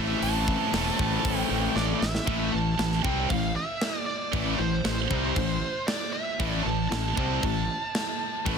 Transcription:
Already playing: fingered electric bass A1, overdriven electric guitar A2 E3 A3 C4, lead electric guitar E5
0.00 overdriven electric guitar E4
0.22 fingered electric bass A1, lead electric guitar A5, open hi-hat
0.48 kick
0.72 fingered electric bass E1, overdriven electric guitar A2 E3 A3 C4 E4, snare, open hi-hat
0.99 fingered electric bass A1, kick
1.25 fingered electric bass A1, kick, open hi-hat
1.38 lead electric guitar G5
1.51 fingered electric bass A1
1.76 fingered electric bass A1, lead electric guitar D5, snare
2.00 fingered electric bass A1, lead electric guitar E5, snare
2.15 snare
2.27 fingered electric bass A1, overdriven electric guitar A2 E3 A3, kick, crash
2.52 fingered electric bass A1, overdriven electric guitar A2 E3, lead electric guitar A5
2.79 fingered electric bass A1, overdriven electric guitar A2 E3, snare, crash
2.92 snare
3.03 fingered electric bass C2, overdriven electric guitar C3 G3 C4, lead electric guitar G5, kick
3.29 fingered electric bass A1, overdriven electric guitar A2 E3, lead electric guitar F5, kick, crash
3.56 lead electric guitar E5
3.81 snare, crash
4.06 lead electric guitar D5
4.33 fingered electric bass A1, overdriven electric guitar A2 E3 A3, kick, crash
4.58 fingered electric bass A1, overdriven electric guitar A2 E3, lead electric guitar C5
4.84 fingered electric bass A1, overdriven electric guitar A2 E3, snare, crash
5.10 fingered electric bass C2, overdriven electric guitar C3 G3 C4, kick
5.36 fingered electric bass A1, overdriven electric guitar A2 E3, kick, crash
5.87 lead electric guitar D5, snare, crash
6.13 lead electric guitar E5
6.39 fingered electric bass A1, overdriven electric guitar A2 E3 A3, kick, crash
6.63 fingered electric bass A1, overdriven electric guitar A2 E3, lead electric guitar A5
6.89 fingered electric bass A1, overdriven electric guitar A2 E3, lead electric guitar A5, snare, crash
7.17 fingered electric bass C2, overdriven electric guitar C3 G3 C4, kick
7.43 fingered electric bass A1, overdriven electric guitar A2 E3, kick, crash
7.95 snare, crash
8.46 fingered electric bass A1, overdriven electric guitar A2 E3 A3, kick, crash

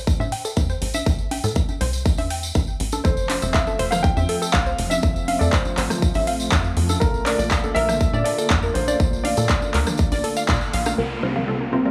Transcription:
Already playing: analog synth bass A1
0.07 kick, tambourine
0.20 analog synth bass A2, synth pluck E5, tambourine, high conga
0.32 synth pluck G5, open hi-hat
0.45 synth pluck A4, tambourine
0.57 analog synth bass E2, kick, tambourine, high conga
0.69 synth pluck C5, tambourine
0.82 analog synth bass A1, open hi-hat
0.94 synth pluck E5, tambourine, high conga
1.06 analog synth bass A1, kick, tambourine
1.19 tambourine
1.31 synth pluck G5, open hi-hat, high conga
1.44 analog synth bass A2, synth pluck A4, tambourine
1.55 kick, tambourine
1.69 tambourine, high conga
1.81 analog synth bass C2, synth pluck C5, open hi-hat
1.93 tambourine
2.06 kick, tambourine
2.17 analog synth bass E2, synth pluck E5, open hi-hat, tambourine, high conga
2.30 synth pluck G5, open hi-hat
2.43 tambourine
2.55 analog synth bass A1, kick, tambourine, high conga
2.67 tambourine
2.80 analog synth bass A1, open hi-hat
2.92 synth pluck A4, tambourine, high conga
3.04 analog synth bass F1, analog synth pad F3 A3 C4 F4, synth pluck A4, grand piano C5, kick, tambourine
3.17 tambourine
3.29 synth pluck C5, clap, open hi-hat, high conga
3.42 analog synth bass F1, synth pluck E5, tambourine
3.53 grand piano E5, synth pluck F5, kick, clap, tambourine
3.67 synth pluck A4, tambourine, high conga
3.79 analog synth bass F1, synth pluck C5, open hi-hat
3.91 grand piano F5, cross-stick, mid tom, tambourine
4.03 grand piano G5, kick, tambourine
4.17 analog synth bass F2, synth pluck E5, tambourine, high conga
4.29 synth pluck A4, open hi-hat
4.42 synth pluck A4, tambourine
4.52 analog synth bass C2, grand piano F5, kick, clap, tambourine, high conga
4.66 synth pluck C5, tambourine
4.78 analog synth bass F1, open hi-hat
4.90 grand piano E5, synth pluck E5, tambourine, high conga
5.03 analog synth bass F1, kick, tambourine
5.16 tambourine
5.28 synth pluck F5, open hi-hat, high conga
5.39 analog synth bass F2, synth pluck A4, grand piano D5, tambourine
5.51 grand piano C5, kick, clap, tambourine
5.65 tambourine, high conga
5.77 analog synth bass A1, synth pluck C5, clap, open hi-hat
5.90 cross-stick, mid tom, tambourine
6.02 kick, tambourine
6.14 analog synth bass A1, synth pluck E5, open hi-hat, tambourine, high conga
6.27 synth pluck F5, open hi-hat
6.40 tambourine
6.52 analog synth bass F2, kick, clap, tambourine, high conga
6.64 tambourine
6.77 analog synth bass F2, open hi-hat
6.89 synth pluck A4, tambourine, high conga
7.00 analog synth bass A#1, analog synth pad D3 A#3, synth pluck A4, grand piano A#4, kick, tambourine
7.14 tambourine
7.25 synth pluck A#4, grand piano D5, clap, open hi-hat, high conga
7.39 analog synth bass A#1, synth pluck D5, tambourine
7.51 synth pluck F5, kick, clap, tambourine
7.64 synth pluck A4, tambourine, high conga
7.75 analog synth bass A#1, synth pluck A#4, grand piano E5, open hi-hat
7.89 cross-stick, mid tom, tambourine
8.00 kick, tambourine
8.13 analog synth bass A#2, synth pluck D5, tambourine, high conga
8.24 synth pluck A4, grand piano D5, open hi-hat
8.38 synth pluck A4, tambourine
8.50 analog synth bass F2, kick, clap, tambourine, high conga
8.62 synth pluck A#4, tambourine
8.74 analog synth bass A#1, grand piano C5, open hi-hat
8.88 synth pluck D5, tambourine, high conga
9.00 analog synth bass A#1, kick, tambourine
9.13 tambourine
9.24 grand piano D5, synth pluck F5, open hi-hat, high conga
9.37 analog synth bass A#2, synth pluck A4, tambourine
9.48 grand piano D5, kick, clap, tambourine
9.62 tambourine, high conga
9.74 analog synth bass D2, synth pluck A#4, clap, open hi-hat
9.87 cross-stick, mid tom, tambourine
9.97 kick, tambourine
10.12 analog synth bass A#1, synth pluck D5, open hi-hat, tambourine, high conga
10.24 synth pluck A4, open hi-hat
10.37 synth pluck F5, tambourine
10.48 analog synth bass A#2, synth pluck D5, kick, clap, tambourine, high conga
10.61 tambourine
10.73 analog synth bass A#1, synth pluck F5, open hi-hat
10.86 synth pluck F5, cross-stick, tambourine, high conga
10.98 analog synth bass C2, synth pluck C3 G3 C4 F4 A#4, analog synth pad C3 G3 A#3 F4, downlifter
11.23 synth pluck C3 G3 C4 F4 A#4 C5, high conga
11.36 synth pluck C3 G3 C4 F4 A#4 F5, mid tom
11.48 synth pluck C3 G3 C4 F4 A4 G5
11.61 synth pluck A#4, high conga
11.73 synth pluck C3 G3 C4 F4 A#4 C5
11.85 synth pluck C3 G3 C4 F4 A#4

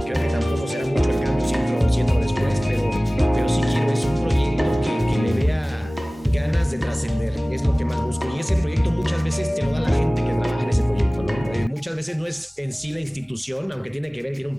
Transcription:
Already playing: clean electric guitar D#3 A#3 D4, synth keys A#3 D4 F4 G4
0.00 clean electric guitar G4, shaker
0.14 fingered electric bass D#2, clean electric guitar D4, cross-stick, closed hi-hat, shaker
0.29 shaker
0.41 clean electric guitar G4, closed hi-hat, shaker
0.56 shaker
0.70 clean electric guitar D4, closed hi-hat, shaker
0.84 shaker
0.96 fingered electric bass A#1, clean electric guitar A#2 D#4, synth keys C4 D#4 F4, kick, closed hi-hat, shaker
1.00 synth keys G#4
1.11 shaker
1.25 fingered electric bass A#1, clean electric guitar G#3, closed hi-hat, shaker
1.39 shaker
1.52 clean electric guitar D#4, cross-stick, closed hi-hat, shaker
1.66 shaker
1.80 fingered electric bass A#1, clean electric guitar F3, kick, closed hi-hat, shaker
1.94 shaker
2.07 fingered electric bass G#1, clean electric guitar D#4, kick, closed hi-hat, shaker
2.21 shaker
2.36 fingered electric bass G1, clean electric guitar G#3, cross-stick, closed hi-hat, shaker
2.49 shaker
2.62 fingered electric bass G#1, clean electric guitar D#4, closed hi-hat, shaker
2.77 shaker
2.91 fingered electric bass A1, clean electric guitar G#3, closed hi-hat, shaker
3.05 shaker
3.18 fingered electric bass A#1, clean electric guitar A#2 D#4, synth keys C4 D#4 F4, kick, closed hi-hat, shaker
3.23 synth keys G#4
3.33 shaker
3.48 fingered electric bass A#1, clean electric guitar G#3, closed hi-hat, shaker
3.60 shaker
3.61 cross-stick, shaker
3.74 fingered electric bass A#2, clean electric guitar D#4, cross-stick, closed hi-hat, shaker
3.88 shaker
4.02 fingered electric bass A#1, clean electric guitar F3, closed hi-hat, shaker
4.16 shaker
4.30 clean electric guitar D#4, kick, closed hi-hat, shaker
4.44 fingered electric bass A#1, shaker
4.58 fingered electric bass D2, clean electric guitar G#3, synth keys C4 D#4 F4 G#4, cross-stick, closed hi-hat, shaker
4.71 fingered electric bass C2, shaker
4.73 shaker
4.84 closed hi-hat, shaker
4.86 clean electric guitar D#4, snare, shaker
4.99 fingered electric bass A#1, shaker
5.13 fingered electric bass A#2, clean electric guitar G#3, closed hi-hat, mid tom, shaker
5.27 floor tom, shaker
5.41 fingered electric bass D#2, clean electric guitar D#3 G4, kick, closed hi-hat
5.69 clean electric guitar A#3, closed hi-hat
5.97 clean electric guitar F4, cross-stick, closed hi-hat
6.12 clean electric guitar G4
6.25 fingered electric bass D#2, clean electric guitar D4, kick, closed hi-hat
6.53 clean electric guitar A#3, kick, closed hi-hat
6.80 fingered electric bass D2, clean electric guitar G4, cross-stick, closed hi-hat
7.08 fingered electric bass C2, clean electric guitar D4, closed hi-hat
7.36 fingered electric bass D2, clean electric guitar A#3, closed hi-hat
7.64 fingered electric bass D#2, clean electric guitar D#3 G4, kick, closed hi-hat
7.93 clean electric guitar A#3, closed hi-hat
8.21 clean electric guitar G4, cross-stick, closed hi-hat
8.48 fingered electric bass D#2, clean electric guitar D4, kick, closed hi-hat
8.76 fingered electric bass A#1, clean electric guitar A#3, kick, closed hi-hat
9.04 fingered electric bass D#2, clean electric guitar G4, cross-stick, closed hi-hat
9.32 clean electric guitar D4, closed hi-hat
9.61 fingered electric bass A1, clean electric guitar A#3, closed hi-hat
9.87 fingered electric bass A#1, clean electric guitar A#2 D#4, synth keys C4 D#4 F4, kick, closed hi-hat
9.92 synth keys G#4
10.17 clean electric guitar F3, closed hi-hat
10.44 clean electric guitar D#4, cross-stick, closed hi-hat
10.72 fingered electric bass A#1, clean electric guitar G#3, kick, closed hi-hat
10.99 clean electric guitar F3, kick, closed hi-hat
11.28 fingered electric bass G#1, clean electric guitar D#4, cross-stick, closed hi-hat
11.54 fingered electric bass G1, clean electric guitar G#3, closed hi-hat

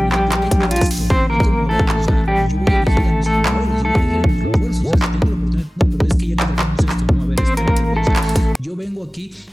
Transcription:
Already playing: 808-style bass A#1, clean electric guitar G3
0.12 clean electric guitar G3 G4, clap
0.32 clap, closed hi-hat
0.51 808-style bass A#1, kick, closed hi-hat
0.62 clap
0.71 clean electric guitar F3 F4, closed hi-hat
0.76 closed hi-hat
0.81 808-style bass A#1, kick, closed hi-hat
0.86 closed hi-hat
0.91 open hi-hat
1.10 808-style bass A1, clean electric guitar C4 C5, kick
1.30 clean electric guitar A#3 A#4
1.40 808-style bass A1, kick
1.69 clean electric guitar A3 A4
1.79 808-style bass A1, kick
1.89 clap
2.08 808-style bass A1, kick
2.28 clean electric guitar G3 G4
2.47 808-style bass C2
2.67 808-style bass A1, clean electric guitar G3 G4, kick
2.87 808-style bass A1, clean electric guitar A3 A4, kick
2.97 808-style bass A1, kick
3.26 clean electric guitar A3 A4
3.45 808-style bass C2, clap
3.85 clean electric guitar A3 A4
3.95 808-style bass E2, kick
4.24 808-style bass A#1, kick
4.44 808-style bass A#2
4.54 808-style bass A#1, kick
4.83 808-style bass F3
4.93 808-style bass A#1, kick
5.02 clap
5.22 808-style bass A#1, kick
5.81 808-style bass A#1, kick
6.00 808-style bass A#1, kick
6.11 kick
6.40 clap
6.59 clap
6.79 808-style bass A#1, kick
6.89 clap
7.09 808-style bass A#1, kick
7.38 808-style bass A1, clean electric guitar C4 C5, kick, closed hi-hat
7.57 clean electric guitar A#3 A#4, closed hi-hat
7.68 808-style bass A1, kick
7.77 closed hi-hat
7.96 clean electric guitar A3 A4
8.07 808-style bass A1, kick
8.16 clap, closed hi-hat
8.23 closed hi-hat
8.29 closed hi-hat
8.36 808-style bass A1, kick, closed hi-hat

